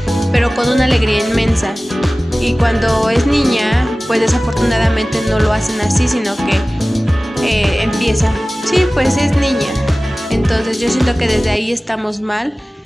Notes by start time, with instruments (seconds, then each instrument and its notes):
Already playing: analog synth lead B4
0.07 fingered electric bass F#2, reed electric piano A3 C#4 E4 G#5, muted clean electric guitar stroke, cross-stick, open hi-hat, tambourine, cabasa
0.22 fingered electric bass F#2, closed hi-hat, tambourine, cabasa
0.35 clean electric guitar E4 F#4 A4 C#5, analog synth lead C#5, kick, closed hi-hat, tambourine, cabasa
0.50 tambourine
0.64 open hi-hat, tambourine, low conga, cabasa
0.78 fingered electric bass C#2, closed hi-hat, tambourine, cabasa
0.91 analog synth lead E5, kick, snare, closed hi-hat, tambourine, cabasa
1.05 clean electric guitar E4 F#4 A4 C#5, tambourine
1.20 open hi-hat, tambourine, cabasa
1.34 fingered electric bass A1, reed electric piano B3 D4 F#4 G#4, closed hi-hat, tambourine, high conga, cabasa
1.47 fingered electric bass E2, clean electric guitar E4 G#4 B4 D5, kick, closed hi-hat, tambourine, cabasa
1.62 cross-stick, tambourine
1.76 open hi-hat, tambourine, cabasa
1.89 reed electric piano B3 D4 F#4 G#4, clean electric guitar E4 G#4 B4 D5, closed hi-hat, tambourine, high conga, cabasa
2.03 kick, cross-stick, snare, closed hi-hat, tambourine, cabasa
2.18 fingered electric bass E2, tambourine, cabasa
2.31 fingered electric bass E1, reed electric piano B3 D4 F#4 B4, muted clean electric guitar stroke, open hi-hat, tambourine, cabasa
2.47 fingered electric bass E1, closed hi-hat, tambourine, cabasa
2.59 clean electric guitar E4 G#4 B4 D5, kick, closed hi-hat, tambourine, cabasa
2.74 fingered electric bass E1, tambourine
2.88 open hi-hat, tambourine, low conga, cabasa
3.02 closed hi-hat, tambourine, high conga, cabasa
3.16 analog synth lead G#4, kick, snare, closed hi-hat, tambourine, cabasa
3.29 fingered electric bass E1, clean electric guitar E4 G#4 B4 D5, tambourine
3.43 reed electric piano A3 E4 F#4 C#5, open hi-hat, tambourine, high conga, cabasa
3.59 closed hi-hat, tambourine, cabasa
3.71 fingered electric bass D2, clean electric guitar D4 F#4 A4 C#5, analog synth lead A4, kick, closed hi-hat, tambourine, cabasa
3.87 cross-stick, tambourine
4.00 open hi-hat, tambourine, cabasa
4.13 reed electric piano A3 C#4 E4 F#4, clean electric guitar D4 F#4 A4 C#5, closed hi-hat, tambourine, cabasa
4.27 analog synth lead B4, kick, snare, closed hi-hat, tambourine, cabasa
4.42 fingered electric bass D2, tambourine, cabasa
4.55 fingered electric bass A1, reed electric piano A3 E4 F#4 C#5, muted clean electric guitar stroke, cross-stick, open hi-hat, tambourine, cabasa
4.71 fingered electric bass A1, closed hi-hat, tambourine, cabasa
4.83 clean electric guitar D4 F#4 A4 C#5, analog synth lead C#5, kick, closed hi-hat, tambourine, cabasa
4.99 tambourine
5.12 open hi-hat, tambourine, low conga, cabasa
5.27 fingered electric bass A1, closed hi-hat, tambourine, cabasa
5.40 kick, snare, closed hi-hat, tambourine, cabasa
5.54 clean electric guitar D4 F#4 A4 C#5, tambourine
5.69 open hi-hat, tambourine, cabasa
5.82 fingered electric bass F#2, reed electric piano B3 C#4 E4 G#5, closed hi-hat, tambourine, high conga, cabasa
5.95 fingered electric bass A1, clean electric guitar E4 G#4 A4 C#5, kick, closed hi-hat, tambourine, cabasa
6.11 cross-stick, tambourine
6.25 open hi-hat, tambourine, cabasa
6.38 reed electric piano B3 C#4 E4 G#5, clean electric guitar E4 G#4 A4 C#5, closed hi-hat, tambourine, high conga, cabasa
6.52 kick, cross-stick, snare, closed hi-hat, tambourine, cabasa
6.67 fingered electric bass A1, tambourine, cabasa
6.79 fingered electric bass A2, reed electric piano A3 B3 C#4 E4, muted clean electric guitar stroke, open hi-hat, tambourine, cabasa
6.94 fingered electric bass A2, closed hi-hat, tambourine, cabasa
7.07 clean electric guitar E4 G#4 A4 C#5, kick, closed hi-hat, tambourine, cabasa
7.24 tambourine
7.36 reed electric piano B3 C#4 E4 G#4, open hi-hat, tambourine, low conga, cabasa
7.51 fingered electric bass E1, closed hi-hat, tambourine, high conga, cabasa
7.64 analog synth lead G#4, kick, snare, closed hi-hat, tambourine, cabasa
7.78 fingered electric bass A1, clean electric guitar E4 G#4 A4 E5, tambourine
7.92 reed electric piano A3 C#4 E4 A4, muted fingered electric bass stroke, open hi-hat, tambourine, high conga, cabasa
8.07 fingered electric bass C#2, closed hi-hat, tambourine, cabasa
8.20 fingered electric bass F#1, clean electric guitar E4 F#4 A4 C#5, analog synth lead A4, kick, closed hi-hat, ride, tambourine, cabasa
8.35 cross-stick, tambourine
8.49 open hi-hat, tambourine, cabasa
8.62 reed electric piano A3 C#4 E4 G#4, clean electric guitar E4 F#4 A4 C#5, closed hi-hat, tambourine, cabasa
8.76 analog synth lead B4, kick, snare, closed hi-hat, ride, tambourine, cabasa
8.91 fingered electric bass F#1, tambourine, cabasa
9.04 fingered electric bass F#2, reed electric piano A3 C#4 E4 G#5, muted clean electric guitar stroke, cross-stick, open hi-hat, tambourine, cabasa
9.19 fingered electric bass F#2, closed hi-hat, tambourine, cabasa
9.32 clean electric guitar E4 F#4 A4 C#5, analog synth lead C#5, kick, closed hi-hat, ride, tambourine, cabasa
9.48 tambourine
9.61 open hi-hat, tambourine, low conga, cabasa
9.75 fingered electric bass C#2, closed hi-hat, tambourine, cabasa
9.88 analog synth lead E5, kick, snare, closed hi-hat, ride, tambourine, cabasa
10.02 clean electric guitar E4 F#4 A4 C#5, tambourine
10.17 open hi-hat, tambourine, cabasa
10.31 fingered electric bass A1, reed electric piano B3 D4 F#4 G#4, closed hi-hat, tambourine, high conga, cabasa
10.44 fingered electric bass E2, clean electric guitar E4 G#4 B4 D5, kick, closed hi-hat, ride, tambourine, cabasa
10.60 cross-stick, tambourine
10.73 open hi-hat, tambourine, cabasa
10.86 reed electric piano B3 D4 F#4 G#4, clean electric guitar E4 G#4 B4 C#5, closed hi-hat, tambourine, high conga, cabasa
11.00 kick, cross-stick, snare, closed hi-hat, ride, tambourine, cabasa
11.15 fingered electric bass E2, tambourine, cabasa
11.28 fingered electric bass E1, reed electric piano B3 D4 F#4 B4, muted clean electric guitar stroke, open hi-hat, tambourine, cabasa
11.44 fingered electric bass E1, closed hi-hat, tambourine, cabasa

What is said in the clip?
pero con una alegría inmensa. Y cuando es niña, pues desafortunadamente no lo hacen así, sino que eh, empiezan, sí, pues es niña. Entonces yo siento que desde ahí estamos mal,